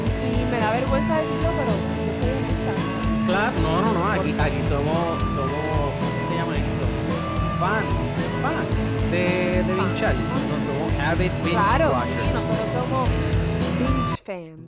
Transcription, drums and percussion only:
0.06 kick, open hi-hat
0.33 kick
0.60 snare, open hi-hat
0.87 kick
1.14 open hi-hat
1.41 kick
1.68 snare, open hi-hat
2.22 kick, open hi-hat
2.49 kick
2.76 snare, open hi-hat
3.03 kick
3.30 open hi-hat
3.58 kick
3.84 snare, open hi-hat
4.39 kick, crash
4.66 kick
4.92 snare, open hi-hat
5.20 kick
5.46 open hi-hat
5.74 kick
6.01 snare, open hi-hat
6.55 kick, open hi-hat
6.83 kick
7.09 snare, open hi-hat
7.36 kick
7.63 open hi-hat
7.90 kick
8.17 snare, open hi-hat
8.72 kick, open hi-hat
8.99 kick
9.26 snare, open hi-hat
9.53 kick
9.81 open hi-hat
10.08 kick
10.35 snare, open hi-hat
10.89 kick, open hi-hat
11.16 kick
11.43 snare, open hi-hat
11.70 kick
11.97 open hi-hat
12.24 kick
12.51 snare, open hi-hat
13.06 kick, crash
13.33 kick
13.60 snare, open hi-hat
13.87 kick

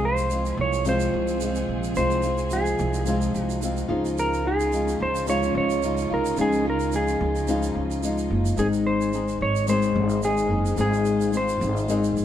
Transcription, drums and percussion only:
0.18 shaker
0.30 shaker
0.46 shaker
0.73 shaker
0.85 shaker
1.00 shaker
1.28 shaker
1.41 shaker
1.55 shaker
1.84 shaker
1.95 shaker
2.11 shaker
2.22 shaker
2.38 shaker
2.51 shaker
2.66 shaker
2.79 shaker
2.94 shaker
3.06 shaker
3.21 shaker
3.35 shaker
3.50 shaker
3.62 shaker
3.77 shaker
4.05 shaker
4.18 shaker
4.34 shaker
4.60 shaker
4.73 shaker
4.88 shaker
5.15 shaker
5.27 shaker
5.43 shaker
5.70 shaker
5.83 shaker
5.97 shaker
6.25 shaker
6.37 shaker
6.53 shaker
6.80 shaker
6.92 shaker
7.08 shaker
7.36 shaker
7.48 shaker
7.63 shaker
7.91 shaker
8.03 shaker
8.18 shaker
8.46 shaker
8.57 shaker
8.73 shaker
9.01 shaker
9.13 shaker
9.28 shaker
9.56 shaker
9.68 shaker
9.82 shaker
10.10 shaker
10.22 shaker
10.37 shaker
10.66 shaker
10.77 shaker
10.93 shaker
11.05 shaker
11.21 shaker
11.33 shaker
11.49 shaker
11.62 shaker
11.77 shaker
11.89 shaker
12.04 shaker
12.17 shaker

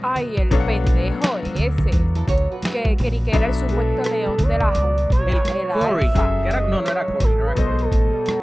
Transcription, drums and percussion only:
0.02 muted conga
0.16 closed hi-hat, low conga
0.37 kick
0.49 kick, closed hi-hat, muted conga
0.84 kick, closed hi-hat, high conga
1.22 snare, closed hi-hat, muted conga
1.43 closed hi-hat, high conga
1.55 closed hi-hat, low conga
1.78 kick, low conga
1.91 kick, closed hi-hat, high conga
2.15 closed hi-hat
2.28 kick, closed hi-hat
2.62 snare, closed hi-hat, muted conga, high conga
2.85 kick, muted conga, high conga
2.98 open hi-hat, low conga
3.33 kick, closed hi-hat, muted conga
3.68 closed hi-hat, high conga
4.04 cross-stick, closed hi-hat, muted conga
4.26 high conga
4.39 kick, closed hi-hat, low conga
4.61 kick
4.75 closed hi-hat, muted conga, high conga
4.98 closed hi-hat, muted conga
5.10 kick, closed hi-hat
5.32 kick
5.45 cross-stick, closed hi-hat, muted conga, high conga
5.81 closed hi-hat, low conga
6.02 kick
6.15 kick, closed hi-hat, muted conga
6.37 muted conga
6.50 closed hi-hat, high conga
6.86 cross-stick, closed hi-hat, muted conga
7.08 high conga
7.20 kick, closed hi-hat, low conga
7.56 kick, closed hi-hat, muted conga, high conga
7.79 closed hi-hat
7.92 kick, closed hi-hat
8.26 cross-stick, closed hi-hat, muted conga, high conga

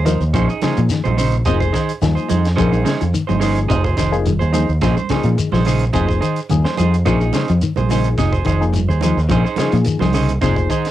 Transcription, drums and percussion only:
0.06 closed hi-hat, high conga, shekere
0.21 shekere
0.34 kick, closed hi-hat, high conga, low conga, shekere
0.50 shekere
0.62 snare, closed hi-hat, high conga, shekere
0.77 closed hi-hat, shekere
0.89 snare, closed hi-hat, high conga, shekere
1.05 high conga, low conga, shekere
1.18 open hi-hat, high conga, shekere
1.32 closed hi-hat, low conga, shekere
1.45 kick, closed hi-hat, high conga, shekere
1.60 kick, shekere
1.74 kick, snare, closed hi-hat, shekere
1.89 closed hi-hat, shekere
2.02 snare, closed hi-hat, high conga, shekere
2.17 shekere
2.29 closed hi-hat, high conga, shekere
2.45 snare, closed hi-hat, shekere
2.57 kick, closed hi-hat, high conga, low conga, shekere
2.73 high conga, shekere
2.86 snare, closed hi-hat, high conga, shekere
3.01 closed hi-hat, shekere
3.14 closed hi-hat, high conga, shekere
3.29 high conga, low conga, shekere
3.42 open hi-hat, high conga, shekere
3.56 closed hi-hat, shekere
3.70 kick, closed hi-hat, high conga, shekere
3.85 kick, shekere
3.97 kick, snare, closed hi-hat, shekere
4.13 shekere
4.26 closed hi-hat, high conga, shekere
4.41 shekere
4.54 closed hi-hat, high conga, shekere
4.69 shekere
4.81 kick, snare, closed hi-hat, high conga, low conga, shekere
4.97 high conga, shekere
5.09 kick, snare, closed hi-hat, high conga, shekere
5.23 closed hi-hat, shekere
5.38 closed hi-hat, high conga, shekere
5.52 snare, high conga, low conga, shekere
5.65 open hi-hat, high conga, shekere
5.79 closed hi-hat, shekere
5.93 kick, closed hi-hat, high conga, shekere
6.09 kick, shekere
6.22 closed hi-hat, shekere
6.36 closed hi-hat, shekere
6.49 closed hi-hat, high conga, shekere
6.65 snare, shekere
6.77 closed hi-hat, high conga, shekere
6.94 closed hi-hat, shekere
7.06 kick, closed hi-hat, high conga, low conga, shekere
7.21 shekere
7.33 snare, closed hi-hat, high conga, shekere
7.48 closed hi-hat, shekere
7.61 closed hi-hat, high conga, shekere
7.76 high conga, low conga, shekere
7.89 open hi-hat, high conga, shekere
8.04 closed hi-hat, shekere
8.18 kick, snare, closed hi-hat, shekere
8.33 kick, shekere
8.45 kick, closed hi-hat, shekere
8.62 shekere
8.73 closed hi-hat, high conga, shekere
8.91 shekere
9.01 closed hi-hat, high conga, shekere
9.18 shekere
9.29 kick, closed hi-hat, high conga, low conga, shekere
9.46 shekere
9.56 snare, closed hi-hat, high conga, shekere
9.72 closed hi-hat, shekere
9.85 closed hi-hat, high conga, shekere
9.99 snare, high conga, low conga, shekere
10.13 open hi-hat, high conga, shekere
10.27 closed hi-hat, low conga, shekere
10.41 kick, snare, closed hi-hat, high conga, shekere
10.57 kick, shekere
10.70 kick, closed hi-hat, shekere
10.85 snare, closed hi-hat, shekere

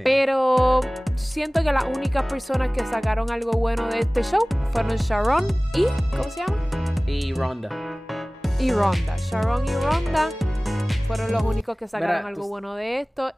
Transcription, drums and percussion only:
0.57 kick, closed hi-hat
0.82 closed hi-hat
0.96 closed hi-hat
1.07 kick, closed hi-hat
1.31 closed hi-hat
1.45 closed hi-hat
1.56 kick, closed hi-hat
1.80 closed hi-hat
1.94 closed hi-hat
2.05 kick, closed hi-hat
2.19 closed hi-hat
2.30 closed hi-hat
2.44 closed hi-hat
2.54 kick, closed hi-hat
2.79 closed hi-hat
2.93 closed hi-hat
3.03 kick, closed hi-hat
3.28 closed hi-hat
3.42 closed hi-hat
3.53 kick, closed hi-hat
3.77 closed hi-hat
3.91 closed hi-hat
4.02 kick, closed hi-hat
4.16 closed hi-hat
4.26 closed hi-hat
4.40 closed hi-hat
4.51 kick, closed hi-hat
4.75 closed hi-hat
4.90 closed hi-hat
5.00 kick, closed hi-hat
5.25 closed hi-hat
5.39 closed hi-hat
5.49 kick, closed hi-hat
5.74 closed hi-hat
5.88 closed hi-hat
5.98 kick, closed hi-hat
6.13 closed hi-hat
6.23 closed hi-hat
6.37 closed hi-hat
6.48 kick, closed hi-hat
6.72 closed hi-hat
6.86 closed hi-hat
6.97 kick, closed hi-hat
7.21 closed hi-hat
7.35 closed hi-hat
8.44 kick, closed hi-hat, crash
8.58 closed hi-hat
8.69 open hi-hat
8.83 closed hi-hat
8.93 kick, clap, closed hi-hat
9.08 closed hi-hat
9.18 open hi-hat
9.32 closed hi-hat
9.43 kick, closed hi-hat
9.57 closed hi-hat
9.67 open hi-hat
9.81 clap, closed hi-hat
9.92 kick, clap, closed hi-hat
10.06 closed hi-hat
10.16 open hi-hat
10.31 closed hi-hat
10.41 kick, closed hi-hat
10.55 closed hi-hat
10.66 open hi-hat
10.80 closed hi-hat
10.90 kick, clap, closed hi-hat
11.04 closed hi-hat
11.15 open hi-hat
11.29 closed hi-hat
11.39 kick, closed hi-hat
11.54 closed hi-hat

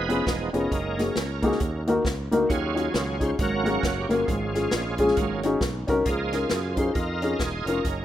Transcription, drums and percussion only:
0.10 closed hi-hat
0.27 kick, snare, closed hi-hat
0.54 closed hi-hat
0.72 kick, closed hi-hat
0.98 snare, closed hi-hat
1.16 snare, closed hi-hat
1.43 kick, closed hi-hat
1.52 snare
1.60 kick, closed hi-hat
1.87 closed hi-hat
2.05 kick, snare, closed hi-hat
2.32 closed hi-hat
2.50 kick, closed hi-hat
2.77 closed hi-hat
2.94 snare, closed hi-hat
3.21 kick, closed hi-hat
3.39 kick, closed hi-hat
3.66 closed hi-hat
3.83 kick, snare, closed hi-hat
4.10 closed hi-hat
4.28 kick, closed hi-hat
4.55 snare, closed hi-hat
4.71 snare, closed hi-hat
4.98 kick, closed hi-hat
5.08 snare
5.17 kick, closed hi-hat
5.43 closed hi-hat
5.61 kick, snare, closed hi-hat
5.88 kick, closed hi-hat
6.05 kick, closed hi-hat
6.32 snare, closed hi-hat
6.49 snare, closed hi-hat
6.77 kick, closed hi-hat
6.95 kick, closed hi-hat
7.22 closed hi-hat
7.39 kick, snare, closed hi-hat
7.67 closed hi-hat
7.85 kick, closed hi-hat

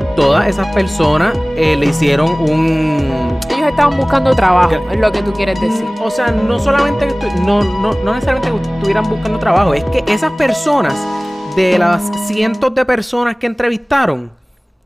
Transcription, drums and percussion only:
0.01 kick
0.21 snare, clap, closed hi-hat
0.42 cross-stick
0.52 closed hi-hat
0.73 closed hi-hat
0.80 closed hi-hat
0.86 closed hi-hat
1.03 kick, closed hi-hat
1.34 kick, closed hi-hat
1.65 kick
1.86 snare, clap, closed hi-hat
2.07 closed hi-hat
2.27 closed hi-hat
2.47 closed hi-hat
2.68 closed hi-hat
2.99 kick, closed hi-hat
3.30 kick
3.50 snare, clap, closed hi-hat
3.81 closed hi-hat
4.01 kick, closed hi-hat
4.08 closed hi-hat
4.15 closed hi-hat
4.32 kick, closed hi-hat
4.63 kick, closed hi-hat
4.94 kick
5.14 snare, clap, closed hi-hat
5.35 closed hi-hat
5.56 closed hi-hat
5.76 closed hi-hat
5.97 closed hi-hat
6.27 kick, closed hi-hat
6.58 kick
6.79 snare, clap, closed hi-hat
6.99 cross-stick
7.10 closed hi-hat
7.30 closed hi-hat
7.37 closed hi-hat
7.44 closed hi-hat
7.61 kick, closed hi-hat
7.92 kick, closed hi-hat
8.23 kick
8.43 snare, clap, closed hi-hat
8.64 closed hi-hat
8.85 closed hi-hat
9.04 closed hi-hat
9.25 closed hi-hat
9.56 kick, closed hi-hat
9.87 kick
10.07 snare, clap, closed hi-hat
10.38 closed hi-hat
10.59 closed hi-hat
10.66 closed hi-hat
10.73 closed hi-hat
10.90 closed hi-hat
11.21 closed hi-hat
11.52 closed hi-hat
11.72 snare, clap, closed hi-hat
11.93 closed hi-hat
12.13 closed hi-hat
12.33 closed hi-hat
12.54 closed hi-hat

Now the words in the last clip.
Todas esas personas eh, le hicieron un... Ellos estaban buscando trabajo, Que- es lo que tú quieres decir. Mm, O sea, no solamente que estu- no, no, no necesariamente que estuvieran buscando trabajo, es que esas personas, de las cientos de personas que entrevistaron,